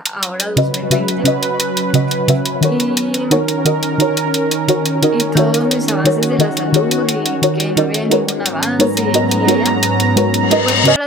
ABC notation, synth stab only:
X:1
M:4/4
L:1/8
Q:1/4=175
K:D#phr
V:1 name="Synth stab"
z3 [C,CFBd]2 [C,CFBe] z [C,CFBd]- | [C,CFBd]3 [C,CFBd]2 [C,CFBe] z [D,DFAc]- | [D,DFAc]3 [D,DFAc]2 [D,DFAd] z [D,DFAc]- | [D,DFAc]3 [D,DFAc]2 [D,DFAd] z [D,DFAc]- |
[D,DFAc]3 [D,DFAc]2 [D,DFAd] z [D,DFAc]- | [D,DFAc]3 [D,DFAc]2 [D,DFAd] z [G,DFABc]- | [G,DFABc]3 [G,DFABc]2 [G,DFABd] z [G,DFABc]- | [G,DFABc]3 [G,DFABc]2 [G,DFABd] z [C,CFBd] |]